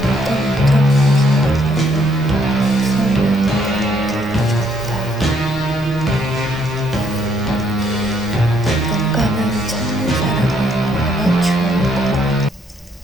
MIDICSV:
0, 0, Header, 1, 4, 480
1, 0, Start_track
1, 0, Key_signature, -3, "minor"
1, 0, Tempo, 863309
1, 18, Time_signature, 4, 2, 24, 8
1, 6942, End_track
2, 0, Start_track
2, 0, Title_t, "Distorted electric guitar"
2, 0, Program_c, 0, 30
2, 24, Note_on_c, 0, 36, 120
2, 312, Note_off_c, 0, 36, 0
2, 325, Note_on_c, 0, 37, 105
2, 802, Note_off_c, 0, 37, 0
2, 802, Note_on_c, 0, 39, 102
2, 1271, Note_off_c, 0, 39, 0
2, 1281, Note_on_c, 0, 36, 121
2, 1750, Note_off_c, 0, 36, 0
2, 1758, Note_on_c, 0, 43, 112
2, 1932, Note_off_c, 0, 43, 0
2, 1942, Note_on_c, 0, 44, 112
2, 2414, Note_off_c, 0, 44, 0
2, 2420, Note_on_c, 0, 46, 105
2, 2893, Note_off_c, 0, 46, 0
2, 2904, Note_on_c, 0, 51, 104
2, 3375, Note_off_c, 0, 51, 0
2, 3378, Note_on_c, 0, 48, 108
2, 3853, Note_off_c, 0, 48, 0
2, 3860, Note_on_c, 0, 44, 114
2, 4150, Note_off_c, 0, 44, 0
2, 4160, Note_on_c, 0, 44, 108
2, 4630, Note_off_c, 0, 44, 0
2, 4638, Note_on_c, 0, 46, 99
2, 4813, Note_off_c, 0, 46, 0
2, 4821, Note_on_c, 0, 51, 107
2, 5110, Note_off_c, 0, 51, 0
2, 5117, Note_on_c, 0, 44, 97
2, 5588, Note_off_c, 0, 44, 0
2, 5600, Note_on_c, 0, 51, 110
2, 5773, Note_off_c, 0, 51, 0
2, 5782, Note_on_c, 0, 36, 124
2, 6070, Note_off_c, 0, 36, 0
2, 6079, Note_on_c, 0, 39, 97
2, 6252, Note_off_c, 0, 39, 0
2, 6255, Note_on_c, 0, 41, 112
2, 6546, Note_off_c, 0, 41, 0
2, 6555, Note_on_c, 0, 36, 105
2, 6730, Note_off_c, 0, 36, 0
2, 6737, Note_on_c, 0, 37, 94
2, 6942, Note_off_c, 0, 37, 0
2, 6942, End_track
3, 0, Start_track
3, 0, Title_t, "Double bass"
3, 0, Program_c, 1, 43
3, 17, Note_on_c, 1, 36, 102
3, 62, Note_off_c, 1, 36, 0
3, 318, Note_on_c, 1, 37, 103
3, 363, Note_off_c, 1, 37, 0
3, 797, Note_on_c, 1, 39, 102
3, 841, Note_off_c, 1, 39, 0
3, 1274, Note_on_c, 1, 36, 104
3, 1318, Note_off_c, 1, 36, 0
3, 1754, Note_on_c, 1, 31, 90
3, 1799, Note_off_c, 1, 31, 0
3, 1933, Note_on_c, 1, 32, 101
3, 1978, Note_off_c, 1, 32, 0
3, 2417, Note_on_c, 1, 34, 108
3, 2461, Note_off_c, 1, 34, 0
3, 2895, Note_on_c, 1, 39, 91
3, 2940, Note_off_c, 1, 39, 0
3, 3373, Note_on_c, 1, 36, 90
3, 3418, Note_off_c, 1, 36, 0
3, 3855, Note_on_c, 1, 32, 98
3, 3899, Note_off_c, 1, 32, 0
3, 4153, Note_on_c, 1, 32, 101
3, 4198, Note_off_c, 1, 32, 0
3, 4631, Note_on_c, 1, 34, 101
3, 4676, Note_off_c, 1, 34, 0
3, 4815, Note_on_c, 1, 39, 106
3, 4860, Note_off_c, 1, 39, 0
3, 5112, Note_on_c, 1, 32, 102
3, 5156, Note_off_c, 1, 32, 0
3, 5597, Note_on_c, 1, 39, 87
3, 5642, Note_off_c, 1, 39, 0
3, 5780, Note_on_c, 1, 36, 89
3, 5825, Note_off_c, 1, 36, 0
3, 6080, Note_on_c, 1, 39, 99
3, 6125, Note_off_c, 1, 39, 0
3, 6259, Note_on_c, 1, 29, 100
3, 6303, Note_off_c, 1, 29, 0
3, 6558, Note_on_c, 1, 36, 103
3, 6603, Note_off_c, 1, 36, 0
3, 6736, Note_on_c, 1, 37, 99
3, 6781, Note_off_c, 1, 37, 0
3, 6942, End_track
4, 0, Start_track
4, 0, Title_t, "Drums"
4, 17, Note_on_c, 9, 46, 60
4, 18, Note_on_c, 9, 36, 110
4, 73, Note_off_c, 9, 46, 0
4, 74, Note_off_c, 9, 36, 0
4, 318, Note_on_c, 9, 36, 107
4, 374, Note_off_c, 9, 36, 0
4, 499, Note_on_c, 9, 46, 62
4, 555, Note_off_c, 9, 46, 0
4, 797, Note_on_c, 9, 36, 96
4, 852, Note_off_c, 9, 36, 0
4, 977, Note_on_c, 9, 46, 61
4, 985, Note_on_c, 9, 38, 99
4, 1033, Note_off_c, 9, 46, 0
4, 1041, Note_off_c, 9, 38, 0
4, 1275, Note_on_c, 9, 36, 126
4, 1331, Note_off_c, 9, 36, 0
4, 1455, Note_on_c, 9, 46, 65
4, 1511, Note_off_c, 9, 46, 0
4, 1755, Note_on_c, 9, 36, 118
4, 1810, Note_off_c, 9, 36, 0
4, 1933, Note_on_c, 9, 49, 104
4, 1935, Note_on_c, 9, 36, 99
4, 1989, Note_off_c, 9, 49, 0
4, 1990, Note_off_c, 9, 36, 0
4, 2415, Note_on_c, 9, 36, 104
4, 2416, Note_on_c, 9, 46, 61
4, 2471, Note_off_c, 9, 36, 0
4, 2471, Note_off_c, 9, 46, 0
4, 2893, Note_on_c, 9, 46, 56
4, 2894, Note_on_c, 9, 36, 112
4, 2901, Note_on_c, 9, 38, 113
4, 2949, Note_off_c, 9, 46, 0
4, 2950, Note_off_c, 9, 36, 0
4, 2957, Note_off_c, 9, 38, 0
4, 3374, Note_on_c, 9, 46, 66
4, 3375, Note_on_c, 9, 36, 121
4, 3429, Note_off_c, 9, 46, 0
4, 3430, Note_off_c, 9, 36, 0
4, 3532, Note_on_c, 9, 38, 32
4, 3587, Note_off_c, 9, 38, 0
4, 3854, Note_on_c, 9, 36, 101
4, 3854, Note_on_c, 9, 46, 62
4, 3909, Note_off_c, 9, 46, 0
4, 3910, Note_off_c, 9, 36, 0
4, 4154, Note_on_c, 9, 36, 100
4, 4209, Note_off_c, 9, 36, 0
4, 4331, Note_on_c, 9, 46, 71
4, 4386, Note_off_c, 9, 46, 0
4, 4633, Note_on_c, 9, 36, 105
4, 4689, Note_off_c, 9, 36, 0
4, 4810, Note_on_c, 9, 46, 66
4, 4818, Note_on_c, 9, 38, 106
4, 4866, Note_off_c, 9, 46, 0
4, 4873, Note_off_c, 9, 38, 0
4, 5113, Note_on_c, 9, 36, 120
4, 5168, Note_off_c, 9, 36, 0
4, 5291, Note_on_c, 9, 46, 64
4, 5347, Note_off_c, 9, 46, 0
4, 5448, Note_on_c, 9, 38, 37
4, 5504, Note_off_c, 9, 38, 0
4, 5600, Note_on_c, 9, 38, 67
4, 5655, Note_off_c, 9, 38, 0
4, 5682, Note_on_c, 9, 43, 95
4, 5737, Note_off_c, 9, 43, 0
4, 6942, End_track
0, 0, End_of_file